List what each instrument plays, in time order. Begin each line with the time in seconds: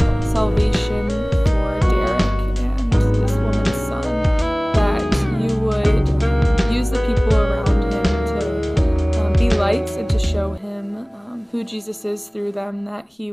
0.00 upright bass G#1, upright piano B2 F#3 D#4 A#4, tenor saxophone A#3, vibraphone F#4, kick, closed hi-hat
0.22 closed hi-hat
0.36 tenor saxophone B3, vibraphone G#4, closed hi-hat
0.57 kick, closed hi-hat
0.73 upright bass A#1, snare, closed hi-hat
1.07 tenor saxophone C#4, vibraphone A#4, closed hi-hat
1.32 muted upright bass stroke, kick, closed hi-hat
1.44 upright bass B1, tenor saxophone D#4, vibraphone B4, kick, closed hi-hat
1.80 upright piano F#3 A#3 B3 F4, tenor saxophone F#4, vibraphone D#5, kick, closed hi-hat
1.89 upright piano F#4
2.07 closed hi-hat
2.19 upright bass G1, snare, closed hi-hat
2.56 closed hi-hat
2.78 closed hi-hat
2.91 upright bass G#1, upright piano F#3 G#3 B3 D#4, tenor saxophone B3, vibraphone G#4, kick, closed hi-hat
3.14 closed hi-hat
3.28 tenor saxophone C#4, vibraphone G#4, closed hi-hat
3.53 closed hi-hat
3.65 upright bass B1, snare, closed hi-hat
4.02 tenor saxophone D#4, vibraphone B4, closed hi-hat
4.24 muted upright bass stroke, kick, closed hi-hat
4.38 upright bass D#2, tenor saxophone E4, vibraphone B4, closed hi-hat
4.74 upright piano D#3 F#3 G3 B3, tenor saxophone G#4, vibraphone E5, kick, closed hi-hat
4.81 upright piano G#3
4.99 closed hi-hat
5.12 upright bass C2, snare, closed hi-hat
5.49 closed hi-hat
5.71 closed hi-hat
5.83 upright bass C#2, upright piano B2 F#3 G#3 D#4, tenor saxophone G#3, vibraphone C#4, kick, closed hi-hat
6.07 closed hi-hat
6.20 tenor saxophone A#3, vibraphone F#4, closed hi-hat
6.42 kick, closed hi-hat
6.58 upright bass G#1, snare, closed hi-hat
6.90 tenor saxophone A#3, vibraphone F#4 G#4
6.95 tenor saxophone B3, closed hi-hat
7.17 kick, closed hi-hat
7.29 upright bass A#1, tenor saxophone C#4, vibraphone G#4, kick, closed hi-hat
7.62 upright piano F#3, tenor saxophone B3, vibraphone F#4 G#4
7.66 upright piano G#3 C#4 D#4, tenor saxophone A#3, kick, closed hi-hat
7.91 closed hi-hat
8.04 upright bass D2, snare, closed hi-hat
8.39 tenor saxophone G#3, vibraphone E4, closed hi-hat
8.63 closed hi-hat
8.76 upright bass D#2, upright piano F#3 A#3 C#4 D#4, tenor saxophone F#3, vibraphone D#4, kick, closed hi-hat
8.98 closed hi-hat
9.13 closed hi-hat
9.35 kick, closed hi-hat
9.50 upright bass E2, snare, closed hi-hat
9.73 closed hi-hat
9.87 closed hi-hat
10.09 muted upright bass stroke, kick, closed hi-hat
10.24 upright bass D#2, closed hi-hat